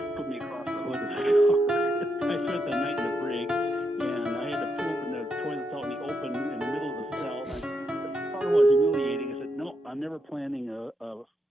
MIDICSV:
0, 0, Header, 1, 2, 480
1, 0, Start_track
1, 0, Tempo, 511509
1, 1572, Time_signature, 7, 3, 24, 8
1, 3014, Tempo, 518583
1, 9705, End_track
2, 0, Start_track
2, 0, Title_t, "Harp"
2, 0, Program_c, 0, 46
2, 0, Note_on_c, 0, 62, 72
2, 0, Note_on_c, 0, 64, 89
2, 0, Note_on_c, 0, 69, 83
2, 376, Note_on_c, 0, 61, 73
2, 432, Note_off_c, 0, 62, 0
2, 620, Note_off_c, 0, 64, 0
2, 624, Note_on_c, 0, 64, 81
2, 874, Note_on_c, 0, 66, 74
2, 1095, Note_on_c, 0, 68, 83
2, 1152, Note_off_c, 0, 69, 0
2, 1584, Note_on_c, 0, 65, 92
2, 1640, Note_off_c, 0, 64, 0
2, 1640, Note_off_c, 0, 66, 0
2, 2076, Note_on_c, 0, 62, 81
2, 2132, Note_off_c, 0, 61, 0
2, 2319, Note_on_c, 0, 64, 87
2, 2375, Note_off_c, 0, 65, 0
2, 2548, Note_on_c, 0, 65, 85
2, 2605, Note_off_c, 0, 64, 0
2, 2791, Note_on_c, 0, 69, 88
2, 2847, Note_off_c, 0, 68, 0
2, 3269, Note_off_c, 0, 65, 0
2, 3273, Note_on_c, 0, 65, 96
2, 3740, Note_off_c, 0, 62, 0
2, 3743, Note_on_c, 0, 62, 76
2, 3976, Note_on_c, 0, 64, 83
2, 4031, Note_off_c, 0, 65, 0
2, 4225, Note_on_c, 0, 65, 83
2, 4281, Note_off_c, 0, 64, 0
2, 4465, Note_off_c, 0, 69, 0
2, 4469, Note_on_c, 0, 69, 86
2, 4951, Note_on_c, 0, 66, 76
2, 5007, Note_off_c, 0, 65, 0
2, 5428, Note_off_c, 0, 62, 0
2, 5432, Note_on_c, 0, 62, 64
2, 5672, Note_on_c, 0, 64, 70
2, 5907, Note_off_c, 0, 66, 0
2, 5910, Note_on_c, 0, 66, 69
2, 6152, Note_off_c, 0, 69, 0
2, 6156, Note_on_c, 0, 69, 76
2, 6627, Note_off_c, 0, 64, 0
2, 6631, Note_on_c, 0, 64, 88
2, 7006, Note_off_c, 0, 64, 0
2, 7099, Note_on_c, 0, 61, 74
2, 7155, Note_off_c, 0, 62, 0
2, 7288, Note_off_c, 0, 61, 0
2, 7339, Note_on_c, 0, 64, 86
2, 7528, Note_off_c, 0, 64, 0
2, 7576, Note_off_c, 0, 66, 0
2, 7579, Note_on_c, 0, 66, 74
2, 7770, Note_off_c, 0, 66, 0
2, 7823, Note_on_c, 0, 68, 83
2, 7878, Note_off_c, 0, 69, 0
2, 8205, Note_off_c, 0, 68, 0
2, 8309, Note_on_c, 0, 61, 78
2, 8527, Note_off_c, 0, 61, 0
2, 9705, End_track
0, 0, End_of_file